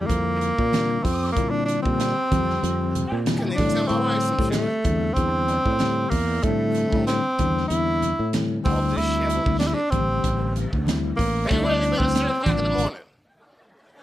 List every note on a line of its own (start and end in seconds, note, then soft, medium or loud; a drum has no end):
0.00 0.53 D3 medium
0.00 0.53 G3 medium
0.00 0.54 C4 medium
0.00 0.54 E4 medium
0.06 0.50 F2 medium
0.06 1.05 A#3 medium
0.06 kick medium
0.06 closed hi-hat medium
0.06 muted conga soft
0.41 closed hi-hat medium
0.58 0.97 A#2 medium
0.58 0.65 C4 soft
0.58 0.66 D4 soft
0.58 kick medium
0.72 1.03 D3 medium
0.72 1.03 G3 medium
0.72 1.03 C4 medium
0.72 1.04 D4 medium
0.72 snare loud
0.72 closed hi-hat medium
0.72 muted conga soft
0.72 high conga medium
1.04 1.31 F2 medium
1.04 1.31 C4 medium
1.04 1.13 C4 soft
1.04 kick medium
1.04 open hi-hat medium
1.23 snare soft
1.32 1.82 D3 medium
1.32 1.82 G3 medium
1.32 1.51 A#3 medium
1.36 1.77 A#2 medium
1.36 1.82 C4 medium
1.36 1.82 E4 medium
1.36 kick loud
1.36 closed hi-hat medium
1.36 muted conga soft
1.50 1.65 D4 medium
1.65 1.82 D4 medium
1.65 closed hi-hat medium
1.65 muted conga soft
1.82 2.12 A#2 medium
1.82 2.14 D3 medium
1.82 2.14 G3 medium
1.82 3.26 C4 medium
1.82 2.14 C4 medium
1.82 2.15 G4 medium
1.82 kick medium
2.00 snare loud
2.00 closed hi-hat medium
2.17 2.24 C4 soft
2.31 2.58 F2 medium
2.31 3.06 D3 medium
2.31 3.07 G3 medium
2.31 3.07 C4 medium
2.31 3.07 G4 medium
2.31 kick medium
2.31 closed hi-hat medium
2.31 high conga medium
2.50 snare soft
2.63 3.04 F2 medium
2.63 closed hi-hat medium
2.63 muted conga soft
2.95 closed hi-hat medium
2.95 low conga medium
3.12 3.50 A#2 medium
3.12 3.19 C4 soft
3.12 3.19 G4 soft
3.26 3.56 D3 medium
3.26 3.57 G3 medium
3.26 3.57 C4 medium
3.26 3.57 E4 medium
3.26 snare medium
3.26 closed hi-hat medium
3.26 muted conga soft
3.26 high conga medium
3.54 3.88 D4 medium
3.54 open hi-hat medium
3.58 3.85 A2 medium
3.58 4.34 D3 medium
3.58 4.34 G3 medium
3.58 4.35 C4 medium
3.58 4.35 E4 medium
3.58 kick medium
3.58 high conga medium
3.86 4.31 A2 medium
3.86 4.50 C4 loud
3.86 closed hi-hat medium
3.91 muted conga soft
4.21 closed hi-hat medium
4.21 muted conga soft
4.39 4.65 A2 medium
4.39 4.69 D3 medium
4.39 4.69 G3 medium
4.39 4.69 C4 medium
4.39 4.70 G4 medium
4.39 kick medium
4.50 5.15 A3 medium
4.50 snare loud
4.50 closed hi-hat medium
4.50 high conga medium
4.71 4.78 C4 soft
4.71 4.79 G4 soft
4.84 5.11 E2 medium
4.84 5.61 D3 medium
4.84 5.61 G3 medium
4.84 5.61 C4 medium
4.84 5.62 D4 medium
4.84 kick medium
4.84 closed hi-hat medium
4.84 high conga medium
5.14 5.57 E2 medium
5.14 6.11 C4 loud
5.14 kick medium
5.14 closed hi-hat medium
5.48 closed hi-hat medium
5.65 6.04 A2 medium
5.65 kick medium
5.79 6.10 D3 medium
5.79 6.11 G3 medium
5.79 6.11 C4 medium
5.79 6.11 G4 medium
5.79 snare loud
5.79 closed hi-hat medium
5.79 muted conga soft
5.79 high conga medium
6.09 6.38 E2 medium
6.09 6.45 A#3 medium
6.09 kick medium
6.09 open hi-hat medium
6.14 6.21 C4 soft
6.14 6.22 E4 soft
6.43 6.84 A2 medium
6.43 6.90 D3 medium
6.43 6.90 G3 medium
6.43 7.06 A3 medium
6.43 6.91 C4 medium
6.43 kick loud
6.43 closed hi-hat medium
6.43 muted conga soft
6.47 6.91 D4 loud
6.75 closed hi-hat medium
6.75 muted conga soft
6.93 7.19 A2 medium
6.93 7.23 D3 medium
6.93 7.23 G3 medium
6.93 7.24 C4 medium
6.93 kick medium
6.97 7.24 D4 medium
7.07 7.66 C4 medium
7.07 snare loud
7.07 closed hi-hat medium
7.25 7.32 C4 soft
7.25 7.32 E4 soft
7.39 7.65 E2 medium
7.39 8.15 D3 medium
7.39 8.15 G3 medium
7.39 8.15 C4 medium
7.39 8.15 D4 medium
7.39 kick medium
7.39 closed hi-hat medium
7.39 high conga medium
7.57 snare soft
7.68 8.11 E2 medium
7.68 8.34 E4 medium
7.68 closed hi-hat medium
8.02 closed hi-hat medium
8.02 low conga soft
8.19 8.58 A2 medium
8.33 8.63 D3 medium
8.33 8.64 G3 medium
8.33 8.64 C4 medium
8.33 8.64 E4 medium
8.33 snare loud
8.33 closed hi-hat medium
8.33 muted conga soft
8.33 high conga medium
8.64 8.92 D2 medium
8.64 9.41 D3 medium
8.64 9.41 G3 medium
8.64 8.98 C4 medium
8.64 9.41 C4 medium
8.64 9.41 E4 medium
8.64 kick loud
8.64 open hi-hat medium
8.64 high conga medium
8.96 9.38 D2 medium
8.96 9.58 E4 loud
8.96 closed hi-hat medium
8.96 muted conga soft
9.29 closed hi-hat medium
9.29 muted conga soft
9.45 9.72 D2 medium
9.45 9.75 D3 medium
9.45 9.76 G3 medium
9.45 9.76 C4 medium
9.45 9.76 E4 medium
9.45 kick medium
9.59 9.69 D4 medium
9.59 snare loud
9.59 closed hi-hat medium
9.59 high conga medium
9.67 9.76 E4 medium
9.74 9.92 D4 medium
9.90 10.19 A1 medium
9.90 10.68 D3 medium
9.90 10.68 G3 medium
9.90 10.55 C4 medium
9.90 10.68 C4 medium
9.90 kick medium
9.90 closed hi-hat medium
9.90 high conga medium
9.95 10.69 G4 medium
10.23 10.65 A1 medium
10.23 kick medium
10.23 closed hi-hat medium
10.23 muted conga soft
10.56 closed hi-hat medium
10.73 11.12 D2 medium
10.73 10.80 C4 soft
10.73 10.81 E4 soft
10.73 kick medium
10.86 11.17 D3 medium
10.86 11.17 G3 medium
10.86 11.17 C4 medium
10.86 11.18 E4 medium
10.86 snare loud
10.86 closed hi-hat medium
10.86 muted conga soft
10.86 high conga medium
11.16 11.45 A1 medium
11.16 11.49 A#3 medium
11.16 11.27 C4 soft
11.16 kick medium
11.16 open hi-hat medium
11.48 11.92 D2 medium
11.48 11.96 D3 medium
11.48 11.97 G3 medium
11.48 11.66 A3 medium
11.48 kick loud
11.48 closed hi-hat medium
11.48 muted conga soft
11.52 11.97 C4 medium
11.52 11.97 E4 loud
11.65 11.99 D4 loud
11.82 closed hi-hat medium
11.82 muted conga soft
11.97 12.26 D2 medium
11.97 12.29 D3 medium
11.97 12.30 G3 medium
11.97 12.28 C4 medium
11.97 12.30 C4 medium
11.97 12.30 E4 medium
11.97 kick medium
12.15 snare loud
12.15 closed hi-hat medium
12.29 12.45 C4 medium
12.29 12.39 C4 soft
12.43 12.73 A1 medium
12.43 12.91 D3 medium
12.43 12.91 G3 medium
12.43 12.91 C4 medium
12.43 12.91 D4 medium
12.43 12.91 F4 medium
12.43 kick medium
12.43 closed hi-hat medium
12.43 high conga medium
12.77 12.91 A1 medium
12.77 closed hi-hat medium